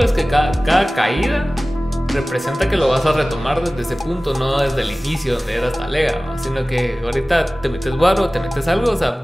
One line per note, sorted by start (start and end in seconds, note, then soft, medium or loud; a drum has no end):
0.00 0.80 E1 loud
0.00 2.78 B3 medium
0.00 2.79 E4 medium
0.00 0.19 E4 medium
0.00 0.53 G4 medium
0.00 2.81 D5 medium
0.00 kick loud
0.19 0.71 E4 medium
0.19 closed hi-hat medium
0.19 low woodblock medium
0.54 2.27 G4 medium
0.54 kick medium
0.54 closed hi-hat medium
0.71 1.75 E4 loud
0.71 snare loud
0.88 closed hi-hat medium
0.88 low woodblock soft
1.16 1.39 A1 medium
1.23 closed hi-hat medium
1.23 low woodblock medium
1.40 2.19 E1 loud
1.58 snare medium
1.58 closed hi-hat medium
1.58 low woodblock medium
1.75 1.92 E4 medium
1.92 2.44 E4 medium
1.92 closed hi-hat medium
2.10 snare loud
2.27 4.35 G4 medium
2.27 closed hi-hat medium
2.44 2.79 E4 loud
2.55 closed hi-hat soft
2.62 2.73 A1 loud
2.62 closed hi-hat medium
2.72 2.78 G1 loud
2.79 8.33 E1 medium
2.79 9.11 B3 medium
2.79 3.83 E4 medium
2.79 downlifter medium
2.96 closed hi-hat medium
2.96 low woodblock soft
3.01 9.11 E4 medium
3.31 closed hi-hat medium
3.66 closed hi-hat medium
3.83 4.00 E4 medium
3.96 9.11 B4 medium
4.00 4.52 E4 medium
4.00 closed hi-hat medium
4.00 low woodblock medium
4.35 6.08 G4 medium
4.35 closed hi-hat medium
4.35 low woodblock soft
4.52 5.56 E4 medium
4.70 closed hi-hat medium
5.05 closed hi-hat medium
5.15 low woodblock soft
5.39 closed hi-hat medium
5.57 5.74 E4 medium
5.74 6.26 E4 medium
5.74 closed hi-hat medium
5.74 low woodblock soft
6.09 9.11 G4 medium
6.09 closed hi-hat medium
6.26 7.29 E4 medium
6.43 closed hi-hat medium
6.78 closed hi-hat medium
6.78 low woodblock medium
7.13 closed hi-hat medium
7.13 low woodblock soft
7.30 7.47 E4 medium
7.47 7.99 E4 medium
7.47 closed hi-hat medium
7.82 9.11 B4 medium
7.82 closed hi-hat medium
7.92 low woodblock soft
7.99 8.16 E4 medium
8.16 8.33 E4 medium
8.16 closed hi-hat medium
8.34 9.11 E1 medium
8.34 9.11 E4 medium
8.51 closed hi-hat medium
8.51 low woodblock soft
8.86 closed hi-hat medium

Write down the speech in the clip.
es que cada, cada caída representa que lo vas a retomar desde ese punto, no desde el inicio donde eras talega, ¿va? sino que ahorita te metes guaro, te metes algo, o sea,